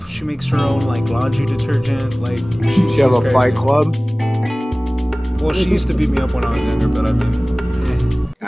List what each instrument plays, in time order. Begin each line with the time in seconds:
0.52 tine electric piano A2 C4 E4, shaker
0.57 tine electric piano G4 B4
0.69 shaker
0.81 shaker
0.95 shaker
1.07 shaker
1.21 shaker
1.33 shaker
1.47 shaker
1.59 shaker
1.73 shaker
1.85 shaker
1.99 shaker
2.11 shaker
2.26 shaker
2.37 shaker
2.51 shaker
2.60 tine electric piano A2 B3 E4, shaker
2.66 tine electric piano C4 G4 B4
2.78 shaker
2.89 shaker
3.04 shaker
3.15 shaker
3.30 shaker
3.41 shaker
3.56 shaker
3.68 shaker
3.82 shaker
3.94 shaker
4.08 shaker
4.19 tine electric piano A2 C4 E4 G4 A4, shaker
4.34 shaker
4.43 tine electric piano B3 D4, shaker
4.48 tine electric piano F#4 A4
4.60 shaker
4.72 sub bass B1, shaker
4.86 shaker
4.98 shaker
5.13 cross-stick, shaker
5.24 shaker
5.39 shaker
5.50 cross-stick, shaker
5.65 shaker
5.77 shaker
5.91 shaker
6.02 shaker
6.17 cross-stick, shaker
6.29 shaker
6.43 cross-stick, shaker
6.51 tine electric piano B3 D4, shaker
6.56 tine electric piano F#4 A4
6.69 shaker
6.81 shaker
6.95 shaker
7.07 shaker
7.21 cross-stick, shaker
7.33 shaker
7.47 shaker
7.59 cross-stick, shaker
7.73 shaker
7.85 shaker
7.99 shaker
8.11 shaker